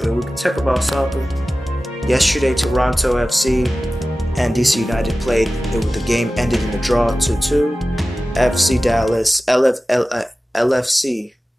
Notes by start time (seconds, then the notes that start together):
0.04 C#2 C#3 F3 A#3 F4 A#4 C#5, kick, closed hi-hat
0.22 C#2, closed hi-hat
0.58 C#2, closed hi-hat
0.76 C#2 C#5, kick, snare, closed hi-hat
0.94 C#2, closed hi-hat
1.12 C#2, closed hi-hat
1.30 C#2, closed hi-hat
1.48 C#2 C5, kick, closed hi-hat
1.66 C#2, closed hi-hat
1.84 A#4, closed hi-hat
2.02 C#2, closed hi-hat
2.21 G#1, kick, snare, closed hi-hat
2.38 C#2, closed hi-hat
2.56 C#2 C#5, closed hi-hat
2.75 G#1, closed hi-hat
2.93 D#1 D#3 G3 G4 A#4 C5, kick, closed hi-hat
3.11 D#1, closed hi-hat
3.29 closed hi-hat
3.47 D#1, closed hi-hat
3.65 D#2 A#4, kick, snare, closed hi-hat
3.83 D#1, closed hi-hat
4.01 D#2, closed hi-hat
4.19 D#1, closed hi-hat
4.37 D#2 G4, kick, closed hi-hat
4.55 C#2, closed hi-hat
4.74 snare, closed hi-hat
4.92 D#1, closed hi-hat
5.10 D#1, kick, snare, closed hi-hat
5.28 D#1, snare, closed hi-hat
5.46 D#1 A#4, snare, closed hi-hat
5.64 D#1, snare, closed hi-hat
5.82 F1 F3 G#3 C4 G#4 C5 G5, kick, closed hi-hat, crash
6.00 F1, closed hi-hat
6.18 closed hi-hat
6.36 F1, closed hi-hat
6.54 F1 G#4, kick, snare, clap, closed hi-hat
6.72 F1, closed hi-hat
6.91 F1, closed hi-hat
7.09 F1, closed hi-hat
7.27 F1 G#4, kick, closed hi-hat
7.45 F1, closed hi-hat
7.81 F1, closed hi-hat
7.99 F2, kick, snare, clap, closed hi-hat
8.17 F1, closed hi-hat
8.35 F1 A#4, closed hi-hat
8.53 F2, closed hi-hat
8.71 F1 C5, kick, closed hi-hat
8.89 F1, closed hi-hat
9.08 closed hi-hat